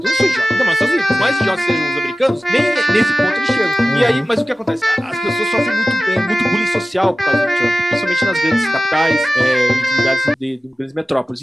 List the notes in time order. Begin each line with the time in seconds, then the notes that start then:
0.05 C5
0.20 C4
0.36 A4
0.50 F4
0.81 D4
0.97 G4
1.10 C4
1.41 A3
1.57 F4
1.69 C4
2.29 F4
2.45 F4
2.58 D4
2.75 D4
2.89 F4
3.19 D4
3.31 G4
3.49 C4
3.79 A#3
4.08 C4
4.37 D4
4.67 E4
4.82 A4
4.98 C4
5.12 F4
5.29 F4
5.58 D4
5.69 C5
5.87 C4
6.01 A4
6.16 A3 G4
6.28 F4
6.45 C4
6.75 muted steel-string acoustic guitar stroke
7.03 F4
7.18 G4
7.33 D4
7.46 F4
7.64 F4
7.92 D4
8.06 C5
8.22 C4
8.33 A#4
8.51 A#3 A4
8.65 G4
8.94 A#4
9.10 D4
9.25 D5
9.40 E4
9.54 C5
9.69 C4
9.83 C5
9.98 F4
10.27 D4 D5